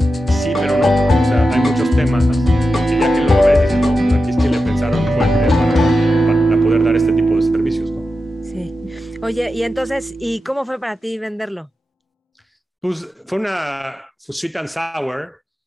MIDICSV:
0, 0, Header, 1, 5, 480
1, 0, Start_track
1, 0, Key_signature, 0, "minor"
1, 0, Tempo, 546448
1, 972, Time_signature, 4, 2, 24, 8
1, 11132, End_track
2, 0, Start_track
2, 0, Title_t, "Upright piano"
2, 0, Program_c, 0, 0
2, 0, Control_c, 0, 64, 127
2, 0, Note_on_c, 0, 62, 70
2, 0, Note_on_c, 0, 71, 70
2, 0, Note_on_c, 0, 79, 79
2, 719, Note_off_c, 0, 62, 0
2, 719, Note_on_c, 0, 62, 73
2, 732, Note_off_c, 0, 71, 0
2, 732, Note_on_c, 0, 71, 63
2, 737, Note_off_c, 0, 79, 0
2, 737, Note_on_c, 0, 79, 87
2, 899, Note_off_c, 0, 62, 0
2, 905, Note_off_c, 0, 71, 0
2, 908, Note_off_c, 0, 79, 0
2, 950, Note_on_c, 0, 60, 72
2, 962, Note_on_c, 0, 81, 83
2, 964, Note_on_c, 0, 71, 72
2, 982, Control_c, 0, 64, 0
2, 1116, Control_c, 0, 64, 127
2, 1655, Note_off_c, 0, 60, 0
2, 1661, Note_off_c, 0, 81, 0
2, 1662, Note_off_c, 0, 71, 0
2, 2629, Note_on_c, 0, 60, 69
2, 2645, Note_on_c, 0, 71, 67
2, 2651, Note_on_c, 0, 81, 81
2, 2815, Note_off_c, 0, 60, 0
2, 2823, Note_off_c, 0, 71, 0
2, 2825, Note_off_c, 0, 81, 0
2, 2881, Note_on_c, 0, 62, 72
2, 2894, Note_on_c, 0, 71, 67
2, 2904, Note_on_c, 0, 79, 80
2, 2905, Control_c, 0, 64, 0
2, 3079, Control_c, 0, 64, 127
2, 3581, Note_off_c, 0, 62, 0
2, 3588, Note_off_c, 0, 71, 0
2, 3593, Note_off_c, 0, 79, 0
2, 4563, Note_on_c, 0, 62, 71
2, 4575, Note_on_c, 0, 71, 60
2, 4578, Note_on_c, 0, 79, 73
2, 4742, Note_off_c, 0, 62, 0
2, 4748, Note_off_c, 0, 71, 0
2, 4750, Note_off_c, 0, 79, 0
2, 4771, Note_on_c, 0, 60, 72
2, 4809, Note_on_c, 0, 71, 64
2, 4827, Control_c, 0, 64, 0
2, 4844, Note_on_c, 0, 81, 74
2, 4925, Note_off_c, 0, 60, 0
2, 4945, Note_off_c, 0, 71, 0
2, 4964, Note_off_c, 0, 81, 0
2, 4988, Control_c, 0, 64, 127
2, 5007, Note_on_c, 0, 60, 79
2, 5045, Note_on_c, 0, 71, 70
2, 5082, Note_on_c, 0, 81, 75
2, 9005, Note_off_c, 0, 60, 0
2, 9044, Note_off_c, 0, 71, 0
2, 9081, Note_off_c, 0, 81, 0
2, 10860, Control_c, 0, 64, 0
2, 11132, End_track
3, 0, Start_track
3, 0, Title_t, "Steel-string acoustic guitar"
3, 0, Program_c, 1, 25
3, 0, Note_on_c, 1, 55, 38
3, 0, Note_on_c, 1, 59, 43
3, 0, Note_on_c, 1, 62, 46
3, 0, Note_on_c, 1, 67, 49
3, 235, Note_off_c, 1, 55, 0
3, 242, Note_off_c, 1, 67, 0
3, 246, Note_off_c, 1, 62, 0
3, 246, Note_on_c, 1, 55, 53
3, 248, Note_off_c, 1, 59, 0
3, 251, Note_on_c, 1, 59, 58
3, 255, Note_on_c, 1, 62, 63
3, 266, Note_on_c, 1, 67, 58
3, 474, Note_off_c, 1, 55, 0
3, 484, Note_on_c, 1, 55, 66
3, 487, Note_off_c, 1, 59, 0
3, 488, Note_off_c, 1, 62, 0
3, 497, Note_on_c, 1, 59, 62
3, 498, Note_on_c, 1, 62, 73
3, 499, Note_off_c, 1, 67, 0
3, 509, Note_on_c, 1, 67, 67
3, 713, Note_off_c, 1, 55, 0
3, 722, Note_off_c, 1, 59, 0
3, 723, Note_on_c, 1, 55, 63
3, 727, Note_off_c, 1, 62, 0
3, 733, Note_off_c, 1, 67, 0
3, 733, Note_on_c, 1, 59, 61
3, 738, Note_on_c, 1, 62, 58
3, 743, Note_on_c, 1, 67, 69
3, 962, Note_off_c, 1, 55, 0
3, 962, Note_on_c, 1, 45, 68
3, 964, Note_off_c, 1, 59, 0
3, 966, Note_on_c, 1, 52, 68
3, 971, Note_off_c, 1, 62, 0
3, 973, Note_on_c, 1, 60, 77
3, 975, Note_off_c, 1, 67, 0
3, 975, Note_on_c, 1, 59, 75
3, 979, Note_on_c, 1, 64, 79
3, 1306, Note_off_c, 1, 64, 0
3, 1317, Note_on_c, 1, 64, 58
3, 1318, Note_off_c, 1, 59, 0
3, 1327, Note_off_c, 1, 45, 0
3, 1329, Note_off_c, 1, 52, 0
3, 1329, Note_on_c, 1, 59, 56
3, 1332, Note_off_c, 1, 60, 0
3, 1341, Note_on_c, 1, 60, 46
3, 1554, Note_off_c, 1, 64, 0
3, 1564, Note_off_c, 1, 59, 0
3, 1564, Note_on_c, 1, 64, 48
3, 1573, Note_off_c, 1, 60, 0
3, 1574, Note_on_c, 1, 59, 44
3, 1583, Note_on_c, 1, 60, 43
3, 2156, Note_off_c, 1, 60, 0
3, 2159, Note_on_c, 1, 52, 56
3, 2166, Note_off_c, 1, 64, 0
3, 2167, Note_on_c, 1, 60, 54
3, 2169, Note_off_c, 1, 59, 0
3, 2172, Note_on_c, 1, 59, 59
3, 2177, Note_on_c, 1, 64, 62
3, 2391, Note_off_c, 1, 52, 0
3, 2395, Note_off_c, 1, 60, 0
3, 2401, Note_on_c, 1, 52, 63
3, 2402, Note_off_c, 1, 59, 0
3, 2406, Note_on_c, 1, 60, 67
3, 2411, Note_off_c, 1, 64, 0
3, 2413, Note_on_c, 1, 59, 66
3, 2422, Note_on_c, 1, 64, 72
3, 2624, Note_off_c, 1, 52, 0
3, 2630, Note_off_c, 1, 60, 0
3, 2635, Note_on_c, 1, 52, 65
3, 2641, Note_off_c, 1, 59, 0
3, 2641, Note_on_c, 1, 60, 66
3, 2644, Note_off_c, 1, 64, 0
3, 2652, Note_on_c, 1, 59, 68
3, 2655, Note_on_c, 1, 64, 65
3, 2884, Note_off_c, 1, 52, 0
3, 2887, Note_off_c, 1, 59, 0
3, 2887, Note_off_c, 1, 60, 0
3, 2889, Note_on_c, 1, 43, 66
3, 2891, Note_on_c, 1, 50, 71
3, 2893, Note_on_c, 1, 55, 69
3, 2894, Note_off_c, 1, 64, 0
3, 2897, Note_on_c, 1, 59, 73
3, 2898, Note_on_c, 1, 62, 68
3, 2904, Note_on_c, 1, 67, 79
3, 3233, Note_off_c, 1, 67, 0
3, 3239, Note_off_c, 1, 62, 0
3, 3244, Note_on_c, 1, 67, 49
3, 3246, Note_off_c, 1, 59, 0
3, 3249, Note_on_c, 1, 62, 52
3, 3251, Note_off_c, 1, 43, 0
3, 3252, Note_off_c, 1, 50, 0
3, 3253, Note_off_c, 1, 55, 0
3, 3256, Note_on_c, 1, 59, 50
3, 3266, Note_on_c, 1, 55, 44
3, 3475, Note_off_c, 1, 67, 0
3, 3485, Note_off_c, 1, 62, 0
3, 3485, Note_on_c, 1, 67, 51
3, 3490, Note_off_c, 1, 59, 0
3, 3496, Note_off_c, 1, 55, 0
3, 3496, Note_on_c, 1, 62, 47
3, 3501, Note_on_c, 1, 59, 38
3, 3506, Note_on_c, 1, 55, 41
3, 4074, Note_off_c, 1, 55, 0
3, 4084, Note_on_c, 1, 55, 55
3, 4090, Note_off_c, 1, 62, 0
3, 4090, Note_off_c, 1, 67, 0
3, 4096, Note_off_c, 1, 59, 0
3, 4099, Note_on_c, 1, 59, 55
3, 4100, Note_on_c, 1, 62, 51
3, 4110, Note_on_c, 1, 67, 54
3, 4319, Note_off_c, 1, 55, 0
3, 4330, Note_off_c, 1, 59, 0
3, 4330, Note_on_c, 1, 55, 65
3, 4337, Note_off_c, 1, 62, 0
3, 4339, Note_off_c, 1, 67, 0
3, 4341, Note_on_c, 1, 59, 63
3, 4349, Note_on_c, 1, 62, 68
3, 4349, Note_on_c, 1, 67, 62
3, 4565, Note_off_c, 1, 55, 0
3, 4574, Note_off_c, 1, 59, 0
3, 4575, Note_off_c, 1, 62, 0
3, 4575, Note_on_c, 1, 55, 57
3, 4582, Note_off_c, 1, 67, 0
3, 4584, Note_on_c, 1, 59, 58
3, 4585, Note_on_c, 1, 62, 67
3, 4594, Note_on_c, 1, 67, 69
3, 4776, Note_on_c, 1, 45, 64
3, 4815, Note_off_c, 1, 55, 0
3, 4819, Note_off_c, 1, 59, 0
3, 4820, Note_off_c, 1, 62, 0
3, 4824, Note_off_c, 1, 67, 0
3, 4824, Note_on_c, 1, 52, 72
3, 4864, Note_on_c, 1, 60, 76
3, 4899, Note_on_c, 1, 59, 67
3, 4934, Note_on_c, 1, 64, 70
3, 5008, Note_off_c, 1, 45, 0
3, 5012, Note_on_c, 1, 45, 78
3, 5038, Note_off_c, 1, 59, 0
3, 5056, Note_off_c, 1, 52, 0
3, 5059, Note_on_c, 1, 52, 77
3, 5099, Note_off_c, 1, 60, 0
3, 5103, Note_on_c, 1, 60, 73
3, 5137, Note_on_c, 1, 59, 72
3, 5169, Note_off_c, 1, 64, 0
3, 5173, Note_on_c, 1, 64, 81
3, 9045, Note_off_c, 1, 45, 0
3, 9093, Note_off_c, 1, 52, 0
3, 9136, Note_off_c, 1, 60, 0
3, 9170, Note_off_c, 1, 59, 0
3, 9206, Note_off_c, 1, 64, 0
3, 11132, End_track
4, 0, Start_track
4, 0, Title_t, "Upright bass"
4, 0, Program_c, 2, 32
4, 0, Note_on_c, 2, 35, 79
4, 212, Note_off_c, 2, 35, 0
4, 244, Note_on_c, 2, 31, 84
4, 693, Note_off_c, 2, 31, 0
4, 732, Note_on_c, 2, 31, 84
4, 953, Note_off_c, 2, 31, 0
4, 969, Note_on_c, 2, 33, 90
4, 1302, Note_off_c, 2, 33, 0
4, 1325, Note_on_c, 2, 33, 78
4, 1549, Note_off_c, 2, 33, 0
4, 1687, Note_on_c, 2, 36, 80
4, 2135, Note_off_c, 2, 36, 0
4, 2169, Note_on_c, 2, 33, 87
4, 2647, Note_off_c, 2, 33, 0
4, 2647, Note_on_c, 2, 29, 76
4, 2871, Note_off_c, 2, 29, 0
4, 2888, Note_on_c, 2, 31, 99
4, 3222, Note_off_c, 2, 31, 0
4, 3253, Note_on_c, 2, 31, 82
4, 3474, Note_off_c, 2, 31, 0
4, 3605, Note_on_c, 2, 35, 81
4, 4054, Note_off_c, 2, 35, 0
4, 4091, Note_on_c, 2, 31, 91
4, 4538, Note_off_c, 2, 31, 0
4, 4573, Note_on_c, 2, 31, 78
4, 4795, Note_off_c, 2, 31, 0
4, 4814, Note_on_c, 2, 33, 86
4, 4948, Note_off_c, 2, 33, 0
4, 5054, Note_on_c, 2, 33, 92
4, 9053, Note_off_c, 2, 33, 0
4, 11132, End_track
5, 0, Start_track
5, 0, Title_t, "Drums"
5, 6, Note_on_c, 9, 82, 57
5, 8, Note_on_c, 9, 36, 82
5, 94, Note_off_c, 9, 82, 0
5, 96, Note_off_c, 9, 36, 0
5, 125, Note_on_c, 9, 82, 58
5, 212, Note_off_c, 9, 82, 0
5, 239, Note_on_c, 9, 82, 44
5, 246, Note_on_c, 9, 36, 89
5, 327, Note_off_c, 9, 82, 0
5, 334, Note_off_c, 9, 36, 0
5, 367, Note_on_c, 9, 82, 45
5, 455, Note_off_c, 9, 82, 0
5, 486, Note_on_c, 9, 37, 114
5, 497, Note_on_c, 9, 82, 71
5, 574, Note_off_c, 9, 37, 0
5, 585, Note_off_c, 9, 82, 0
5, 605, Note_on_c, 9, 82, 53
5, 693, Note_off_c, 9, 82, 0
5, 732, Note_on_c, 9, 82, 53
5, 734, Note_on_c, 9, 37, 31
5, 820, Note_off_c, 9, 82, 0
5, 822, Note_off_c, 9, 37, 0
5, 852, Note_on_c, 9, 82, 42
5, 940, Note_off_c, 9, 82, 0
5, 968, Note_on_c, 9, 36, 104
5, 970, Note_on_c, 9, 82, 66
5, 1056, Note_off_c, 9, 36, 0
5, 1058, Note_off_c, 9, 82, 0
5, 1089, Note_on_c, 9, 82, 46
5, 1177, Note_off_c, 9, 82, 0
5, 1207, Note_on_c, 9, 36, 87
5, 1295, Note_off_c, 9, 36, 0
5, 1334, Note_on_c, 9, 82, 52
5, 1422, Note_off_c, 9, 82, 0
5, 1449, Note_on_c, 9, 37, 99
5, 1449, Note_on_c, 9, 82, 75
5, 1536, Note_off_c, 9, 37, 0
5, 1537, Note_off_c, 9, 82, 0
5, 1570, Note_on_c, 9, 82, 41
5, 1657, Note_off_c, 9, 82, 0
5, 1683, Note_on_c, 9, 82, 43
5, 1688, Note_on_c, 9, 36, 77
5, 1771, Note_off_c, 9, 82, 0
5, 1776, Note_off_c, 9, 36, 0
5, 1814, Note_on_c, 9, 82, 45
5, 1901, Note_off_c, 9, 82, 0
5, 1933, Note_on_c, 9, 36, 88
5, 1935, Note_on_c, 9, 82, 57
5, 2021, Note_off_c, 9, 36, 0
5, 2023, Note_off_c, 9, 82, 0
5, 2047, Note_on_c, 9, 82, 59
5, 2135, Note_off_c, 9, 82, 0
5, 2164, Note_on_c, 9, 82, 45
5, 2171, Note_on_c, 9, 36, 92
5, 2252, Note_off_c, 9, 82, 0
5, 2259, Note_off_c, 9, 36, 0
5, 2294, Note_on_c, 9, 82, 45
5, 2382, Note_off_c, 9, 82, 0
5, 2407, Note_on_c, 9, 37, 117
5, 2418, Note_on_c, 9, 82, 72
5, 2495, Note_off_c, 9, 37, 0
5, 2506, Note_off_c, 9, 82, 0
5, 2525, Note_on_c, 9, 82, 48
5, 2613, Note_off_c, 9, 82, 0
5, 2650, Note_on_c, 9, 82, 53
5, 2651, Note_on_c, 9, 37, 30
5, 2738, Note_off_c, 9, 82, 0
5, 2739, Note_off_c, 9, 37, 0
5, 2764, Note_on_c, 9, 82, 42
5, 2851, Note_off_c, 9, 82, 0
5, 2886, Note_on_c, 9, 82, 70
5, 2889, Note_on_c, 9, 36, 97
5, 2974, Note_off_c, 9, 82, 0
5, 2976, Note_off_c, 9, 36, 0
5, 3003, Note_on_c, 9, 82, 45
5, 3091, Note_off_c, 9, 82, 0
5, 3118, Note_on_c, 9, 82, 45
5, 3125, Note_on_c, 9, 36, 86
5, 3206, Note_off_c, 9, 82, 0
5, 3213, Note_off_c, 9, 36, 0
5, 3243, Note_on_c, 9, 82, 47
5, 3331, Note_off_c, 9, 82, 0
5, 3361, Note_on_c, 9, 37, 83
5, 3361, Note_on_c, 9, 82, 64
5, 3449, Note_off_c, 9, 37, 0
5, 3449, Note_off_c, 9, 82, 0
5, 3478, Note_on_c, 9, 82, 40
5, 3566, Note_off_c, 9, 82, 0
5, 3596, Note_on_c, 9, 82, 43
5, 3607, Note_on_c, 9, 36, 83
5, 3684, Note_off_c, 9, 82, 0
5, 3694, Note_off_c, 9, 36, 0
5, 3722, Note_on_c, 9, 82, 43
5, 3810, Note_off_c, 9, 82, 0
5, 3846, Note_on_c, 9, 38, 51
5, 3850, Note_on_c, 9, 36, 74
5, 3933, Note_off_c, 9, 38, 0
5, 3938, Note_off_c, 9, 36, 0
5, 3963, Note_on_c, 9, 38, 44
5, 4051, Note_off_c, 9, 38, 0
5, 4329, Note_on_c, 9, 47, 80
5, 4417, Note_off_c, 9, 47, 0
5, 4452, Note_on_c, 9, 45, 69
5, 4540, Note_off_c, 9, 45, 0
5, 4571, Note_on_c, 9, 43, 82
5, 4659, Note_off_c, 9, 43, 0
5, 4691, Note_on_c, 9, 43, 80
5, 4778, Note_off_c, 9, 43, 0
5, 4813, Note_on_c, 9, 38, 78
5, 4814, Note_on_c, 9, 36, 97
5, 4901, Note_off_c, 9, 38, 0
5, 4902, Note_off_c, 9, 36, 0
5, 5055, Note_on_c, 9, 36, 86
5, 5057, Note_on_c, 9, 49, 78
5, 5143, Note_off_c, 9, 36, 0
5, 5145, Note_off_c, 9, 49, 0
5, 11132, End_track
0, 0, End_of_file